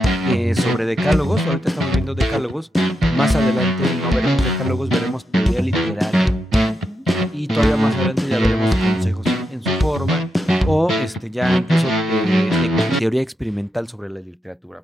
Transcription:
0.04 overdriven electric guitar F#2 F#3, kick, open hi-hat
0.33 overdriven electric guitar F#2
0.57 overdriven electric guitar B2 B3, snare, open hi-hat
0.71 muted overdriven electric guitar stroke
0.99 overdriven electric guitar F#2 F#3
1.12 muted overdriven electric guitar stroke, kick, open hi-hat
1.24 overdriven electric guitar F#2
1.37 overdriven electric guitar E2 E3
1.53 muted overdriven electric guitar stroke
1.67 snare, open hi-hat
1.81 overdriven electric guitar F#2 F#3
1.93 overdriven electric guitar F#2, kick
2.20 overdriven electric guitar A2 A3, kick, open hi-hat
2.36 muted overdriven electric guitar stroke
2.50 muted overdriven electric guitar stroke
2.75 overdriven electric guitar F#2 F#3, snare, open hi-hat
2.91 muted overdriven electric guitar stroke
3.02 overdriven electric guitar E2 E3, kick
3.15 overdriven electric guitar A2 A3
3.30 kick, open hi-hat
3.56 overdriven electric guitar F#2 F#3
3.83 overdriven electric guitar E2 E3, snare, open hi-hat
4.12 overdriven electric guitar A2 A3, kick
4.25 overdriven electric guitar C#3 C#4
4.38 overdriven electric guitar F#2 F#3, kick, open hi-hat
4.66 overdriven electric guitar F#2
4.91 overdriven electric guitar B2 B3, snare, open hi-hat
5.06 muted overdriven electric guitar stroke
5.34 overdriven electric guitar F#2 F#3
5.46 muted overdriven electric guitar stroke, kick, open hi-hat
5.59 overdriven electric guitar F#2
5.73 overdriven electric guitar E2 E3
5.88 muted overdriven electric guitar stroke
6.01 snare, open hi-hat
6.13 overdriven electric guitar F#2 F#3
6.27 overdriven electric guitar F#2, kick
6.53 overdriven electric guitar A2 A3, kick, open hi-hat
6.69 muted overdriven electric guitar stroke
6.83 muted overdriven electric guitar stroke
7.07 overdriven electric guitar F#2 F#3, snare, open hi-hat
7.22 muted overdriven electric guitar stroke
7.50 overdriven electric guitar A2 A3
7.63 kick, open hi-hat
7.91 overdriven electric guitar F#2 F#3
8.06 muted overdriven electric guitar stroke
8.17 snare, open hi-hat
8.31 overdriven electric guitar A2 A3
8.45 kick
8.71 overdriven electric guitar F#2 F#3, kick, open hi-hat
8.97 overdriven electric guitar F#2
9.26 overdriven electric guitar B2 B3, snare, open hi-hat
9.39 muted overdriven electric guitar stroke
9.66 overdriven electric guitar F#2 F#3
9.80 muted overdriven electric guitar stroke, kick, open hi-hat
9.96 overdriven electric guitar F#2
10.09 overdriven electric guitar E2 E3
10.21 muted overdriven electric guitar stroke
10.35 snare, open hi-hat
10.49 overdriven electric guitar F#2 F#3
10.61 overdriven electric guitar F#2, kick
10.89 overdriven electric guitar A2 A3
11.01 muted overdriven electric guitar stroke
11.16 muted overdriven electric guitar stroke
11.42 overdriven electric guitar F#2 F#3
11.56 muted overdriven electric guitar stroke
11.70 overdriven electric guitar E2 E3
11.83 overdriven electric guitar A2 A3
12.23 overdriven electric guitar F#2 F#3
12.50 overdriven electric guitar E2 E3, snare
12.77 overdriven electric guitar A2 A3, snare
12.89 overdriven electric guitar C#3 C#4, snare

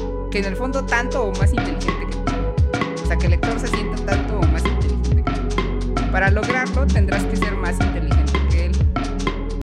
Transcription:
Already playing: sub bass F#1, ambient pad F#3 C#4 G#4 A4, synth texture B4
0.42 shaker
0.73 shaker
0.88 shaker
1.11 shaker
1.34 shaker
1.42 sub bass E1, ambient pad E3, kick
1.58 cross-stick
1.65 cabasa
1.81 shaker
1.86 ambient pad B3, cross-stick
2.06 ambient pad F#4
2.12 cabasa
2.27 cross-stick, shaker
2.34 sub bass G#1
2.58 kick, cabasa
2.74 cross-stick, shaker
2.81 cross-stick
2.97 shaker
3.04 sub bass B1, cabasa
3.20 shaker
3.27 sub bass E1, kick
3.43 cross-stick, shaker
3.50 cabasa
3.66 shaker
3.73 cross-stick
3.97 cabasa
4.12 kick, cross-stick, shaker
4.19 sub bass G#1
4.42 sub bass B1, kick, cross-stick, cabasa
4.58 shaker
4.65 cross-stick
4.81 kick, shaker
4.88 cabasa
5.04 shaker
5.12 sub bass F#1, ambient pad F#3, kick
5.27 cross-stick
5.35 cabasa
5.47 ambient pad C#4, shaker
5.58 cross-stick
5.81 cabasa
5.97 cross-stick, shaker
6.03 sub bass A1, ambient pad A4
6.27 kick, cabasa
6.43 cross-stick, shaker
6.50 cross-stick
6.66 shaker
6.73 sub bass C#2, cabasa
6.89 shaker
6.96 sub bass F#1, kick
7.12 cross-stick, shaker
7.19 cabasa
7.35 shaker
7.42 cross-stick
7.66 cabasa
7.81 kick, cross-stick, shaker
7.88 sub bass A1
8.11 sub bass C#2, kick, cross-stick, cabasa
8.27 shaker
8.35 cross-stick
8.50 kick, shaker
8.58 cabasa
8.73 shaker
8.81 sub bass E1, ambient pad E3, kick
8.96 cross-stick
9.04 cabasa
9.19 ambient pad B3, shaker
9.27 cross-stick
9.35 ambient pad F#4
9.50 cabasa

